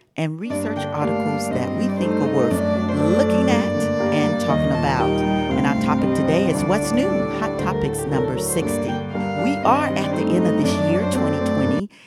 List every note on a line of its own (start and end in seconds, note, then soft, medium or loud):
0.49 1.48 G2 soft
0.49 0.97 A#3 soft
0.49 1.52 D4 soft
0.49 0.58 D5 medium
0.76 1.16 D3 soft
0.76 0.84 G5 soft
1.01 1.27 A3 soft
1.01 1.23 A#3 soft
1.01 1.24 G4 soft
1.01 1.24 D5 soft
1.01 1.52 F5 soft
1.25 1.49 G3 soft
1.25 1.51 A#3 soft
1.50 2.48 G2 soft
1.50 2.48 G3 soft
1.50 1.99 C4 soft
1.50 1.90 D#5 soft
1.77 2.16 G3 soft
1.88 1.99 D5 soft
2.00 2.24 A3 soft
2.00 2.52 D#4 soft
2.00 2.24 A4 soft
2.00 2.27 C5 soft
2.00 2.24 C5 soft
2.25 2.51 A3 soft
2.25 2.52 D#5 medium
2.50 3.47 F#2 soft
2.50 2.99 A3 soft
2.50 3.51 D4 soft
2.50 2.90 D5 medium
2.75 3.15 F#3 soft
2.88 3.00 C5 soft
2.99 3.22 A3 soft
2.99 3.27 A3 soft
2.99 3.22 A4 soft
2.99 3.23 C5 soft
2.99 4.50 D5 medium
3.25 3.50 F#3 soft
3.25 3.49 A3 soft
3.49 4.46 G2 soft
3.49 3.58 G3 soft
3.49 4.48 A#3 soft
3.74 4.14 D3 soft
3.74 3.82 A3 soft
3.98 4.24 A#3 soft
3.98 4.22 A#3 soft
3.98 4.22 G4 soft
3.98 4.22 A#4 soft
4.23 4.47 G3 soft
4.23 4.49 A#3 soft
4.47 5.47 D#2 soft
4.47 5.50 G3 soft
4.47 5.01 A#3 soft
4.47 4.76 D#5 medium
4.74 5.14 A#2 soft
4.74 5.01 A5 medium
4.99 5.22 G3 soft
4.99 5.51 D#4 soft
4.99 5.22 G4 soft
4.99 5.22 A#4 soft
4.99 5.52 G5 medium
5.25 5.50 G3 soft
5.49 6.50 C2 soft
5.49 6.01 A3 soft
5.49 5.74 C4 soft
5.49 6.01 F5 medium
5.75 6.17 G2 soft
5.75 6.56 C4 soft
6.00 6.28 G3 soft
6.00 6.26 G3 soft
6.00 6.26 G4 soft
6.00 6.52 D#5 medium
6.04 6.26 C5 soft
6.27 6.52 F3 soft
6.27 6.55 G3 soft
6.53 7.56 D2 soft
6.53 7.59 G3 soft
6.53 7.58 D4 soft
6.53 7.59 D5 medium
6.82 7.23 A2 soft
7.08 7.30 G3 soft
7.08 7.31 D4 soft
7.08 7.31 A4 soft
7.33 7.59 G3 soft
7.57 8.60 D2 soft
7.57 8.41 A3 soft
7.57 8.40 A3 soft
7.57 7.71 C5 soft
7.72 7.86 A#4 soft
7.84 8.26 A2 soft
7.84 8.00 A4 soft
7.98 8.09 G4 soft
8.10 8.34 F#3 soft
8.10 8.34 D4 soft
8.10 8.35 A4 soft
8.10 8.24 A#4 soft
8.23 8.37 A4 soft
8.35 8.62 F#3 soft
8.35 8.48 A#4 soft
8.49 8.61 C5 soft
8.62 9.61 G2 soft
8.62 9.15 G3 soft
8.62 9.10 A#3 soft
8.62 8.87 D5 medium
8.88 9.29 D3 soft
8.88 8.96 G5 soft
9.12 9.64 D3 soft
9.12 9.37 G3 soft
9.12 9.21 A#3 soft
9.12 9.37 D4 soft
9.12 9.37 A#4 soft
9.12 9.64 F5 medium
9.38 9.64 G3 soft
9.38 9.46 D4 soft
9.62 10.62 G2 soft
9.62 10.15 D#3 soft
9.62 10.14 C4 soft
9.62 10.01 D#5 medium
9.90 10.30 G3 soft
10.02 10.12 D5 medium
10.13 10.61 G3 soft
10.13 10.37 A3 soft
10.13 10.37 C4 soft
10.13 10.65 D#4 soft
10.13 10.37 A4 soft
10.13 10.21 C5 medium
10.39 10.64 A3 soft
10.39 10.63 D#5 medium
10.62 11.62 F#2 soft
10.62 11.14 F#3 soft
10.62 11.15 D4 soft
10.62 11.02 D5 medium
10.90 11.30 F#3 soft
11.02 11.16 C5 medium
11.13 11.40 A#3 soft
11.13 11.65 C4 soft
11.13 11.38 C4 soft
11.13 11.38 D4 soft
11.13 11.38 A4 soft
11.13 11.80 D5 medium
11.38 11.64 A3 soft
11.38 11.65 C4 soft
11.64 11.80 G2 soft
11.64 11.80 G3 soft
11.64 11.80 A#3 soft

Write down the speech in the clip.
and research articles that we think are worth looking at and talking about. And our topic today is What's New? Hot Topics number 60. We are at the end of this year, 2020,